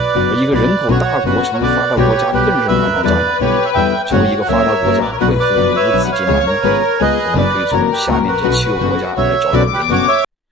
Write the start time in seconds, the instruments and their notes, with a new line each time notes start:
Already playing: bandoneon B4 D5
0.15 double bass F#1, nylon-string guitar B2 F#3 B3 D4 F#4
0.52 double bass B1, nylon-string guitar B2 F#3 B3 D4 F#4, bandoneon B4 D5
0.87 double bass B1, nylon-string guitar B2 D3 B3 C#4 F#4, violin section F#4, bandoneon F#4 C#5
1.25 double bass F#1, nylon-string guitar B2 D3 B3 C#4 F#4, bandoneon F#4 B4
1.54 bandoneon A#4 C#5
1.60 double bass B1, nylon-string guitar B2 D3 B3 C#4 F#4, bandoneon B4 D5
1.96 double bass B1, nylon-string guitar B2 D3 G3 B3 F#4, bandoneon G4 C#5, violin section B4
2.32 double bass B1, nylon-string guitar B2 D3 G3 B3 F#4, violin section G4, bandoneon G4 B4
2.68 double bass B1, nylon-string guitar B2 D3 G3 B3 F#4, violin section F#4, bandoneon B4 E5
2.87 double bass D2, violin section A#4
3.03 double bass E2, nylon-string guitar B2 D3 G3 B3 E4, violin section B4, bandoneon B4 D5
3.39 double bass B1, nylon-string guitar B2 D3 G3 B3 E4, bandoneon G4 C#5
3.65 bandoneon C#5 E5
3.74 double bass E2, nylon-string guitar B2 D3 G3 B3 E4, bandoneon E5 G5
4.04 bandoneon G5
4.11 double bass F#1, nylon-string guitar C#3 F#3 A#3 C#4 F#4, violin section F#4, bandoneon C#5 F#5
4.41 bandoneon F#5
4.48 double bass C#2, nylon-string guitar C#3 F#3 A#3 C#4 F#4, violin section A#4, bandoneon C#5 E5
4.83 double bass F#1, nylon-string guitar C#3 F#3 A#3 C#4 F#4, violin section A#4
5.01 double bass A1, bandoneon B4 D5
5.12 bandoneon A#4 C#5
5.20 double bass B1, nylon-string guitar B2 F#3 B3 D4 F#4, bandoneon F#4 B4, violin section B4
5.40 bandoneon B4 D5
5.56 double bass F#1, nylon-string guitar B2 F#3 B3 D4 F#4
5.76 bandoneon C#5 E5
5.92 double bass B1, nylon-string guitar B2 F#3 B3 D4 F#4
6.04 bandoneon F#5
6.12 bandoneon C#5 F5
6.27 double bass C#2, nylon-string guitar C#3 G#3 B3 F4 G#4, violin section C#5
6.47 bandoneon A#4 C#5
6.63 double bass G#1, nylon-string guitar C#3 G#3 B3 F4 G#4, violin section B4
6.81 violin section A#4
7.00 double bass C#2, nylon-string guitar C#3 G#3 B3 F4 G#4, violin section G#4, bandoneon B4 D#5
7.35 double bass F#1, nylon-string guitar B2 F#3 B3 D4 F#4, violin section B4, bandoneon B4 D5
7.72 double bass F#1, nylon-string guitar C#3 E3 A#3 C#4 F#4, violin section A#4, bandoneon A#4 C#5
7.92 bandoneon G4 B4
8.07 double bass C#2, nylon-string guitar C#3 E3 A#3 C#4 F#4, violin section A#4
8.11 bandoneon F#4 A#4
8.25 double bass A1, bandoneon F#4 B4
8.43 double bass B1, nylon-string guitar B2 D3 B3 C#4 F#4, violin section B4
8.79 double bass F#1, nylon-string guitar B2 D3 B3 C#4 F#4, violin section F#4
9.17 double bass B1, nylon-string guitar B2 D3 B3 C#4 F#4, bandoneon C#5 E5
9.52 double bass B1, nylon-string guitar B2 D3 B3 C#4 F#4, bandoneon B4 D5, violin section D6
9.73 bandoneon G4 B4
9.88 double bass F#1, nylon-string guitar B2 D3 B3 C#4 F#4, bandoneon F#4 C#5
10.08 bandoneon C#5 E5